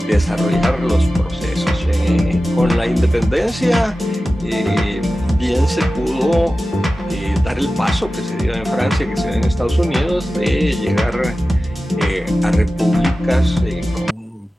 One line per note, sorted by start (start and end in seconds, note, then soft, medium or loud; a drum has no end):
0.00 0.35 F3 medium
0.00 3.96 F3 medium
0.00 14.11 F3 medium
0.00 3.96 C4 medium
0.00 0.35 D4 medium
0.00 3.96 D4 medium
0.00 0.35 E4 medium
0.00 0.36 C5 medium
0.00 5.66 D5 medium
0.00 4.67 C6 medium
0.00 closed hi-hat medium
0.00 cabasa medium
0.12 0.21 D2 loud
0.12 3.96 G4 medium
0.12 kick loud
0.12 closed hi-hat medium
0.12 cabasa soft
0.26 closed hi-hat soft
0.26 muted conga medium
0.26 high conga medium
0.37 0.50 F3 loud
0.37 0.50 D4 medium
0.37 0.50 E4 medium
0.37 0.50 C5 loud
0.37 0.53 E5 loud
0.37 open hi-hat loud
0.37 cabasa loud
0.52 0.60 D1 loud
0.52 0.66 F3 medium
0.52 0.66 D4 medium
0.52 0.66 E4 medium
0.52 0.66 C5 loud
0.52 0.91 F5 loud
0.52 clap soft
0.52 cabasa medium
0.64 kick loud
0.64 clap loud
0.64 closed hi-hat medium
0.64 cabasa soft
0.77 2.03 F3 medium
0.77 2.04 D4 medium
0.77 2.04 E4 medium
0.77 2.04 C5 medium
0.89 1.05 D2 loud
0.89 1.58 E5 loud
0.89 open hi-hat loud
0.89 muted conga medium
0.89 high conga medium
0.89 cabasa loud
1.03 1.35 A1 medium
1.03 low conga medium
1.03 cabasa medium
1.15 kick loud
1.15 closed hi-hat medium
1.15 cabasa soft
1.30 closed hi-hat soft
1.30 muted conga medium
1.30 low conga medium
1.41 1.51 A1 medium
1.41 open hi-hat loud
1.41 low conga medium
1.41 cabasa medium
1.55 1.66 C5 medium
1.55 closed hi-hat medium
1.55 high conga loud
1.55 cabasa medium
1.67 2.09 C5 loud
1.67 kick loud
1.67 clap loud
1.67 closed hi-hat medium
1.67 cabasa soft
1.81 2.25 D2 medium
1.81 closed hi-hat soft
1.93 open hi-hat medium
1.93 cabasa loud
2.07 2.31 F3 medium
2.07 2.31 D4 medium
2.07 2.31 E4 medium
2.07 2.19 A4 medium
2.07 2.31 E5 loud
2.07 closed hi-hat soft
2.07 muted conga medium
2.07 cabasa medium
2.19 3.18 D5 loud
2.19 kick loud
2.19 closed hi-hat medium
2.19 cabasa soft
2.33 2.41 F2 medium
2.33 closed hi-hat soft
2.33 muted conga medium
2.33 high conga loud
2.44 2.55 F3 medium
2.44 2.55 D4 medium
2.44 2.56 E4 medium
2.44 2.56 C5 medium
2.44 open hi-hat loud
2.44 cabasa loud
2.58 2.67 D1 loud
2.58 2.73 F3 medium
2.58 2.73 D4 medium
2.58 2.73 E4 medium
2.58 2.73 C5 loud
2.58 cabasa medium
2.70 kick loud
2.70 clap loud
2.70 closed hi-hat medium
2.70 cabasa soft
2.84 2.99 F3 medium
2.84 2.99 D4 medium
2.84 2.99 E4 medium
2.84 2.99 E5 medium
2.84 clap soft
2.96 3.12 D2 loud
2.96 open hi-hat medium
2.96 muted conga medium
2.96 high conga medium
2.96 cabasa medium
3.10 3.42 A1 medium
3.10 low conga medium
3.10 cabasa medium
3.22 kick loud
3.22 closed hi-hat medium
3.22 cabasa soft
3.37 closed hi-hat soft
3.37 low conga medium
3.48 open hi-hat loud
3.48 low conga medium
3.48 cabasa medium
3.62 3.76 F3 medium
3.62 3.76 D4 medium
3.62 3.76 E4 medium
3.62 3.77 C5 medium
3.62 closed hi-hat soft
3.62 high conga loud
3.62 cabasa soft
3.74 kick loud
3.74 clap loud
3.74 closed hi-hat medium
3.74 cabasa soft
3.88 closed hi-hat soft
3.99 14.11 F3 medium
3.99 4.49 G3 medium
3.99 4.49 A#3 medium
3.99 12.49 A#3 medium
3.99 12.49 D4 medium
3.99 4.49 F4 medium
3.99 4.49 A4 loud
3.99 8.10 A5 medium
3.99 open hi-hat medium
3.99 cabasa loud
4.14 closed hi-hat soft
4.14 cabasa medium
4.26 4.35 G1 loud
4.26 kick loud
4.26 closed hi-hat medium
4.26 cabasa soft
4.40 closed hi-hat soft
4.40 muted conga medium
4.40 high conga medium
4.51 4.63 G3 loud
4.51 4.64 A#3 medium
4.51 4.64 F4 medium
4.51 4.64 A4 loud
4.51 4.66 E5 loud
4.51 open hi-hat loud
4.51 cabasa medium
4.56 12.53 A#3 medium
4.65 4.74 G2 loud
4.65 4.80 G3 medium
4.65 4.80 A#3 medium
4.65 4.80 F4 medium
4.65 4.80 A4 medium
4.65 5.01 F5 loud
4.65 clap soft
4.65 cabasa medium
4.77 kick loud
4.77 clap loud
4.77 closed hi-hat medium
4.77 cabasa soft
4.91 6.17 G3 medium
4.91 6.17 A#3 medium
4.91 6.18 F4 medium
4.91 6.18 A#4 medium
4.99 9.31 A5 medium
5.03 5.19 G1 loud
5.03 5.72 D5 loud
5.03 open hi-hat loud
5.03 muted conga medium
5.03 high conga medium
5.03 cabasa medium
5.18 5.49 D2 medium
5.18 low conga medium
5.18 cabasa medium
5.29 kick loud
5.29 closed hi-hat medium
5.29 cabasa soft
5.43 closed hi-hat soft
5.43 muted conga soft
5.43 low conga medium
5.55 5.65 D2 medium
5.55 open hi-hat loud
5.55 low conga medium
5.55 cabasa medium
5.69 5.80 A#4 medium
5.69 closed hi-hat soft
5.69 high conga medium
5.69 cabasa medium
5.81 6.22 A#4 medium
5.81 kick loud
5.81 clap loud
5.81 closed hi-hat medium
5.81 cabasa soft
5.95 6.39 G1 medium
5.95 closed hi-hat soft
6.07 open hi-hat medium
6.07 cabasa loud
6.21 6.45 G3 medium
6.21 6.45 A#3 medium
6.21 6.45 F4 medium
6.21 6.33 A4 medium
6.21 6.45 C5 loud
6.21 closed hi-hat soft
6.21 muted conga soft
6.21 cabasa soft
6.33 7.32 D5 loud
6.33 kick loud
6.33 closed hi-hat medium
6.33 cabasa soft
6.46 6.55 A#1 loud
6.46 closed hi-hat soft
6.46 muted conga medium
6.46 high conga medium
6.58 6.69 G3 medium
6.58 6.69 A#3 medium
6.58 6.70 F4 medium
6.58 6.70 A4 medium
6.58 open hi-hat loud
6.58 cabasa medium
6.72 6.81 G2 loud
6.72 6.86 G3 medium
6.72 6.87 A#3 medium
6.72 6.87 F4 medium
6.72 6.87 A4 medium
6.72 cabasa soft
6.84 kick loud
6.84 clap loud
6.84 closed hi-hat medium
6.84 cabasa soft
6.98 7.12 G3 medium
6.98 7.12 A#3 medium
6.98 7.13 F4 medium
6.98 7.13 C5 medium
6.98 clap soft
7.10 7.26 G1 loud
7.10 open hi-hat medium
7.10 muted conga medium
7.10 high conga medium
7.10 cabasa medium
7.24 7.56 D2 medium
7.24 low conga medium
7.24 cabasa medium
7.36 kick loud
7.36 closed hi-hat medium
7.36 cabasa soft
7.50 closed hi-hat soft
7.50 low conga medium
7.61 8.62 G3 medium
7.61 8.62 A#3 medium
7.61 8.63 F4 medium
7.61 8.63 A4 loud
7.61 open hi-hat loud
7.61 low conga medium
7.61 cabasa medium
7.76 closed hi-hat medium
7.76 high conga medium
7.76 cabasa medium
7.88 kick loud
7.88 clap loud
7.88 closed hi-hat medium
7.88 cabasa soft
8.02 closed hi-hat soft
8.13 open hi-hat medium
8.13 cabasa medium
8.28 closed hi-hat soft
8.28 cabasa soft
8.39 8.49 G1 loud
8.39 kick loud
8.39 closed hi-hat medium
8.39 cabasa soft
8.54 closed hi-hat soft
8.54 muted conga medium
8.54 high conga loud
8.65 8.77 G3 loud
8.65 8.78 A#3 medium
8.65 8.78 F4 medium
8.65 8.78 A4 loud
8.65 8.79 F5 loud
8.65 open hi-hat loud
8.65 cabasa loud
8.79 8.88 G2 loud
8.79 8.93 G3 medium
8.79 8.94 A#3 medium
8.79 8.94 F4 medium
8.79 8.94 A4 loud
8.79 9.18 G5 loud
8.79 clap soft
8.79 cabasa medium
8.91 kick loud
8.91 clap loud
8.91 closed hi-hat medium
8.91 cabasa soft
9.05 10.31 G3 medium
9.05 10.31 A#3 medium
9.05 10.32 F4 medium
9.05 10.32 A4 loud
9.17 9.33 G1 loud
9.17 9.85 F5 loud
9.17 open hi-hat medium
9.17 muted conga medium
9.17 high conga medium
9.17 cabasa medium
9.31 9.63 D2 medium
9.31 low conga medium
9.31 cabasa medium
9.43 kick loud
9.43 closed hi-hat medium
9.43 cabasa soft
9.57 closed hi-hat soft
9.57 muted conga medium
9.57 low conga medium
9.69 9.78 D2 medium
9.69 open hi-hat loud
9.69 low conga medium
9.69 cabasa medium
9.83 9.93 D5 medium
9.83 closed hi-hat medium
9.83 high conga medium
9.83 cabasa medium
9.95 10.32 D5 loud
9.95 kick loud
9.95 clap loud
9.95 closed hi-hat medium
9.95 cabasa soft
10.09 10.53 G1 medium
10.09 closed hi-hat soft
10.21 open hi-hat medium
10.21 cabasa medium
10.34 10.59 G3 medium
10.34 10.59 A#3 medium
10.34 10.59 F4 medium
10.34 10.47 C5 medium
10.34 10.59 C5 loud
10.34 closed hi-hat medium
10.34 muted conga medium
10.34 cabasa soft
10.46 11.46 A#4 medium
10.46 kick loud
10.46 closed hi-hat medium
10.46 cabasa soft
10.61 10.68 A#1 loud
10.61 closed hi-hat soft
10.61 muted conga medium
10.61 high conga medium
10.72 10.83 G3 medium
10.72 10.83 A#3 medium
10.72 10.83 F4 medium
10.72 10.83 A4 medium
10.72 open hi-hat loud
10.72 cabasa loud
10.86 10.94 G2 loud
10.86 11.00 G3 medium
10.86 11.00 A#3 medium
10.86 11.01 F4 medium
10.86 11.01 A4 loud
10.86 cabasa soft
10.98 kick loud
10.98 clap loud
10.98 closed hi-hat medium
10.98 cabasa soft
11.12 11.26 G3 medium
11.12 11.26 A#3 medium
11.12 11.26 F4 medium
11.12 11.27 C5 medium
11.12 clap soft
11.12 closed hi-hat soft
11.24 11.40 G1 loud
11.24 open hi-hat medium
11.24 muted conga medium
11.24 high conga medium
11.24 cabasa medium
11.38 11.69 D2 medium
11.38 closed hi-hat soft
11.38 low conga medium
11.38 cabasa medium
11.50 kick loud
11.50 closed hi-hat medium
11.50 cabasa soft
11.64 closed hi-hat soft
11.64 low conga medium
11.76 open hi-hat loud
11.76 low conga medium
11.76 cabasa medium
11.90 12.04 G3 medium
11.90 12.04 A#3 medium
11.90 12.04 F4 medium
11.90 12.04 A4 medium
11.90 closed hi-hat medium
11.90 high conga loud
11.90 cabasa soft
12.01 kick loud
12.01 clap loud
12.01 closed hi-hat medium
12.01 cabasa soft
12.16 closed hi-hat soft
12.27 12.43 G1 loud
12.27 12.76 F3 medium
12.27 12.76 D4 medium
12.27 12.76 E4 medium
12.27 12.77 C5 loud
12.27 open hi-hat medium
12.27 cabasa medium
12.42 12.49 D1 loud
12.42 closed hi-hat medium
12.42 cabasa soft
12.53 12.63 D2 loud
12.53 14.11 C4 medium
12.53 14.11 D4 medium
12.53 14.11 A4 medium
12.53 kick loud
12.53 closed hi-hat medium
12.53 cabasa soft
12.68 closed hi-hat soft
12.68 muted conga medium
12.68 high conga medium
12.78 12.91 F3 medium
12.78 12.91 D4 medium
12.78 12.91 E4 medium
12.78 12.92 C5 loud
12.78 14.11 D5 medium
12.78 12.86 E5 loud
12.78 open hi-hat loud
12.78 cabasa medium
12.93 13.01 D1 loud
12.93 13.07 F3 medium
12.93 13.07 D4 medium
12.93 13.07 E4 medium
12.93 13.08 C5 medium
12.93 13.32 F5 loud
12.93 clap soft
12.93 cabasa medium
13.05 kick loud
13.05 clap loud
13.05 closed hi-hat medium
13.05 cabasa soft
13.18 14.11 F3 medium
13.18 14.11 D4 medium
13.18 14.11 E4 medium
13.18 14.11 C5 loud
13.30 13.47 D2 loud
13.30 13.99 E5 loud
13.30 open hi-hat medium
13.30 muted conga medium
13.30 high conga medium
13.30 cabasa medium
13.45 13.76 A1 medium
13.45 low conga medium
13.45 cabasa soft
13.56 kick loud
13.56 closed hi-hat medium
13.56 cabasa soft
13.64 14.11 C6 loud
13.70 closed hi-hat soft
13.70 muted conga medium
13.70 low conga medium
13.82 13.92 A1 medium
13.82 open hi-hat loud
13.82 low conga medium
13.82 cabasa medium
13.96 14.07 C5 medium
13.96 closed hi-hat medium
13.96 high conga medium
13.96 cabasa soft